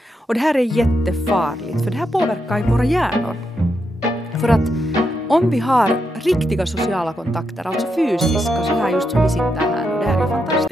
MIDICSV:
0, 0, Header, 1, 9, 480
1, 0, Start_track
1, 0, Key_signature, -6, "minor"
1, 0, Tempo, 470219
1, 828, Time_signature, 4, 2, 24, 8
1, 1782, Tempo, 459067
1, 6582, Tempo, 465477
1, 11057, End_track
2, 0, Start_track
2, 0, Title_t, "Violin section"
2, 0, Program_c, 0, 48
2, 1301, Note_on_c, 0, 75, 39
2, 1657, Note_off_c, 0, 75, 0
2, 2269, Note_on_c, 0, 75, 42
2, 2625, Note_off_c, 0, 75, 0
2, 3228, Note_on_c, 0, 74, 45
2, 3585, Note_off_c, 0, 74, 0
2, 4183, Note_on_c, 0, 74, 50
2, 4544, Note_off_c, 0, 74, 0
2, 5142, Note_on_c, 0, 75, 50
2, 5501, Note_off_c, 0, 75, 0
2, 6101, Note_on_c, 0, 75, 48
2, 6457, Note_off_c, 0, 75, 0
2, 7051, Note_on_c, 0, 75, 42
2, 7413, Note_off_c, 0, 75, 0
2, 8021, Note_on_c, 0, 75, 39
2, 8391, Note_off_c, 0, 75, 0
2, 8998, Note_on_c, 0, 75, 40
2, 9357, Note_off_c, 0, 75, 0
2, 9956, Note_on_c, 0, 75, 43
2, 10309, Note_off_c, 0, 75, 0
2, 10912, Note_on_c, 0, 75, 48
2, 11057, Note_off_c, 0, 75, 0
2, 11057, End_track
3, 0, Start_track
3, 0, Title_t, "Violin section"
3, 0, Program_c, 1, 48
3, 1315, Note_on_c, 1, 66, 37
3, 1664, Note_off_c, 1, 66, 0
3, 2271, Note_on_c, 1, 66, 41
3, 2626, Note_off_c, 1, 66, 0
3, 3229, Note_on_c, 1, 68, 49
3, 3586, Note_off_c, 1, 68, 0
3, 4186, Note_on_c, 1, 68, 48
3, 4545, Note_off_c, 1, 68, 0
3, 5146, Note_on_c, 1, 66, 54
3, 5503, Note_off_c, 1, 66, 0
3, 6100, Note_on_c, 1, 66, 47
3, 6456, Note_off_c, 1, 66, 0
3, 7054, Note_on_c, 1, 66, 46
3, 7415, Note_off_c, 1, 66, 0
3, 8010, Note_on_c, 1, 66, 31
3, 8385, Note_off_c, 1, 66, 0
3, 8995, Note_on_c, 1, 66, 41
3, 9356, Note_off_c, 1, 66, 0
3, 9966, Note_on_c, 1, 66, 42
3, 10314, Note_off_c, 1, 66, 0
3, 10901, Note_on_c, 1, 70, 50
3, 11057, Note_off_c, 1, 70, 0
3, 11057, End_track
4, 0, Start_track
4, 0, Title_t, "Harp"
4, 0, Program_c, 2, 46
4, 713, Note_on_c, 2, 51, 33
4, 737, Note_on_c, 2, 63, 25
4, 760, Note_on_c, 2, 66, 27
4, 778, Note_on_c, 2, 70, 23
4, 2558, Note_on_c, 2, 46, 37
4, 2605, Note_on_c, 2, 62, 34
4, 2651, Note_on_c, 2, 68, 32
4, 2686, Note_off_c, 2, 70, 0
4, 2699, Note_on_c, 2, 70, 32
4, 2721, Note_off_c, 2, 66, 0
4, 2744, Note_off_c, 2, 63, 0
4, 2767, Note_off_c, 2, 51, 0
4, 4483, Note_on_c, 2, 51, 44
4, 4531, Note_on_c, 2, 63, 37
4, 4576, Note_on_c, 2, 66, 37
4, 4594, Note_off_c, 2, 46, 0
4, 4612, Note_off_c, 2, 70, 0
4, 4617, Note_off_c, 2, 62, 0
4, 4624, Note_on_c, 2, 70, 35
4, 4640, Note_off_c, 2, 68, 0
4, 8446, Note_off_c, 2, 51, 0
4, 8470, Note_off_c, 2, 63, 0
4, 8492, Note_off_c, 2, 66, 0
4, 8516, Note_off_c, 2, 70, 0
4, 8516, Note_on_c, 2, 51, 41
4, 8762, Note_on_c, 2, 63, 31
4, 8997, Note_on_c, 2, 70, 34
4, 9235, Note_on_c, 2, 66, 34
4, 9475, Note_on_c, 2, 58, 35
4, 9697, Note_off_c, 2, 63, 0
4, 9710, Note_on_c, 2, 63, 34
4, 9939, Note_off_c, 2, 70, 0
4, 9951, Note_on_c, 2, 70, 36
4, 10175, Note_off_c, 2, 66, 0
4, 10187, Note_on_c, 2, 66, 36
4, 10423, Note_on_c, 2, 42, 43
4, 10448, Note_off_c, 2, 51, 0
4, 10652, Note_off_c, 2, 63, 0
4, 10664, Note_on_c, 2, 63, 35
4, 10889, Note_off_c, 2, 70, 0
4, 10901, Note_on_c, 2, 70, 43
4, 11057, Note_off_c, 2, 42, 0
4, 11057, Note_off_c, 2, 58, 0
4, 11057, Note_off_c, 2, 63, 0
4, 11057, Note_off_c, 2, 66, 0
4, 11057, Note_off_c, 2, 70, 0
4, 11057, End_track
5, 0, Start_track
5, 0, Title_t, "Bassoon"
5, 0, Program_c, 3, 70
5, 8026, Note_on_c, 3, 54, 49
5, 8255, Note_off_c, 3, 54, 0
5, 8268, Note_on_c, 3, 53, 40
5, 8504, Note_off_c, 3, 53, 0
5, 8511, Note_on_c, 3, 54, 55
5, 8567, Note_off_c, 3, 54, 0
5, 8655, Note_on_c, 3, 56, 53
5, 8706, Note_off_c, 3, 56, 0
5, 8763, Note_on_c, 3, 58, 56
5, 9117, Note_off_c, 3, 58, 0
5, 9147, Note_on_c, 3, 59, 52
5, 9195, Note_off_c, 3, 59, 0
5, 9247, Note_on_c, 3, 61, 56
5, 9354, Note_off_c, 3, 61, 0
5, 9491, Note_on_c, 3, 63, 64
5, 9596, Note_off_c, 3, 63, 0
5, 9727, Note_on_c, 3, 59, 54
5, 9832, Note_off_c, 3, 59, 0
5, 9960, Note_on_c, 3, 58, 53
5, 10195, Note_on_c, 3, 56, 56
5, 10210, Note_off_c, 3, 58, 0
5, 10423, Note_on_c, 3, 54, 61
5, 10438, Note_off_c, 3, 56, 0
5, 10545, Note_off_c, 3, 54, 0
5, 10564, Note_on_c, 3, 59, 59
5, 10614, Note_off_c, 3, 59, 0
5, 10671, Note_on_c, 3, 58, 50
5, 10776, Note_off_c, 3, 58, 0
5, 10906, Note_on_c, 3, 54, 56
5, 11057, Note_off_c, 3, 54, 0
5, 11057, End_track
6, 0, Start_track
6, 0, Title_t, "Viola section"
6, 0, Program_c, 4, 48
6, 1302, Note_on_c, 4, 58, 36
6, 1657, Note_off_c, 4, 58, 0
6, 2268, Note_on_c, 4, 58, 39
6, 2624, Note_off_c, 4, 58, 0
6, 3221, Note_on_c, 4, 58, 45
6, 3581, Note_off_c, 4, 58, 0
6, 4179, Note_on_c, 4, 58, 47
6, 4541, Note_off_c, 4, 58, 0
6, 5141, Note_on_c, 4, 58, 54
6, 5500, Note_off_c, 4, 58, 0
6, 6095, Note_on_c, 4, 58, 45
6, 6454, Note_off_c, 4, 58, 0
6, 7052, Note_on_c, 4, 58, 41
6, 7414, Note_off_c, 4, 58, 0
6, 8027, Note_on_c, 4, 58, 33
6, 8394, Note_off_c, 4, 58, 0
6, 9004, Note_on_c, 4, 63, 40
6, 9360, Note_off_c, 4, 63, 0
6, 9950, Note_on_c, 4, 63, 40
6, 10306, Note_off_c, 4, 63, 0
6, 10901, Note_on_c, 4, 63, 50
6, 11057, Note_off_c, 4, 63, 0
6, 11057, End_track
7, 0, Start_track
7, 0, Title_t, "Cello section"
7, 0, Program_c, 5, 48
7, 827, Note_on_c, 5, 39, 44
7, 1207, Note_off_c, 5, 39, 0
7, 1781, Note_on_c, 5, 46, 48
7, 2166, Note_off_c, 5, 46, 0
7, 2741, Note_on_c, 5, 46, 54
7, 3123, Note_off_c, 5, 46, 0
7, 3702, Note_on_c, 5, 41, 59
7, 4085, Note_off_c, 5, 41, 0
7, 4664, Note_on_c, 5, 51, 59
7, 5043, Note_off_c, 5, 51, 0
7, 5623, Note_on_c, 5, 46, 58
7, 6004, Note_off_c, 5, 46, 0
7, 6575, Note_on_c, 5, 51, 54
7, 6954, Note_off_c, 5, 51, 0
7, 7542, Note_on_c, 5, 46, 51
7, 7925, Note_off_c, 5, 46, 0
7, 8514, Note_on_c, 5, 51, 54
7, 8899, Note_off_c, 5, 51, 0
7, 9478, Note_on_c, 5, 46, 49
7, 9854, Note_off_c, 5, 46, 0
7, 10430, Note_on_c, 5, 42, 55
7, 10804, Note_off_c, 5, 42, 0
7, 11057, End_track
8, 0, Start_track
8, 0, Title_t, "Double bass section"
8, 0, Program_c, 6, 48
8, 829, Note_on_c, 6, 39, 42
8, 1208, Note_off_c, 6, 39, 0
8, 2749, Note_on_c, 6, 34, 53
8, 3127, Note_off_c, 6, 34, 0
8, 4671, Note_on_c, 6, 39, 67
8, 5046, Note_off_c, 6, 39, 0
8, 6578, Note_on_c, 6, 39, 55
8, 6956, Note_off_c, 6, 39, 0
8, 8519, Note_on_c, 6, 39, 48
8, 8901, Note_off_c, 6, 39, 0
8, 9481, Note_on_c, 6, 34, 51
8, 9856, Note_off_c, 6, 34, 0
8, 10430, Note_on_c, 6, 30, 55
8, 10804, Note_off_c, 6, 30, 0
8, 11057, End_track
9, 0, Start_track
9, 0, Title_t, "Drums"
9, 8515, Note_on_c, 9, 81, 30
9, 8618, Note_off_c, 9, 81, 0
9, 11057, End_track
0, 0, End_of_file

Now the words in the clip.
Och det här är jättefarligt, för det här påverkar våra hjärnor. För att om vi har riktiga sociala kontakter, alltså fysiska, så här just som vi sitter här nu, det här är ju fantastiskt.